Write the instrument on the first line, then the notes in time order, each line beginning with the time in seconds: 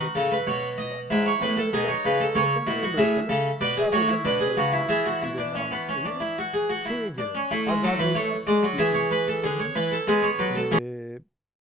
harpsichord
Already playing: F#4
0.15 C#3 A4
0.32 B4
0.47 B2 C#5
0.78 D#5
1.10 G#2 E4 E5
1.26 C#5
1.41 A2 B4
1.57 A4
1.73 B2 D#4 G#4
1.88 C#5
2.05 C#3 B4
2.20 A4
2.35 C#3 C#4 C#5
2.67 B2 E4
2.83 F#4
2.97 A2 G#4 E5
3.29 C#3 A4
3.61 B2 B4 D5
3.77 G#4
3.92 A2 F#4 C#5
4.08 E4
4.25 B2 D4 B4
4.40 G#4
4.57 C#3 F#4
4.72 E4
4.89 E3 G#4 E5
5.06 F#4
5.22 E4
5.38 D4
5.55 C#4
5.71 B3
5.89 C#4
6.05 D4
6.20 E4
6.38 F#4
6.54 G#4
6.70 F#4
6.85 E4
7.18 D4
7.35 C#4
7.51 A3 E4
7.67 G#3
7.83 F#3 A4
7.99 E3 B4
8.15 A3 C#5
8.47 G#3 D5
8.63 F#3
8.78 E3 G#4 E5
8.94 C#5
9.11 B4
9.28 A4
9.44 D3 G#4
9.60 C#5
9.75 E3 B4
9.91 A4
10.07 G#3 B3 G#4
10.23 C#5
10.39 F#3 B4
10.55 A4
10.71 E3 C#4 G#4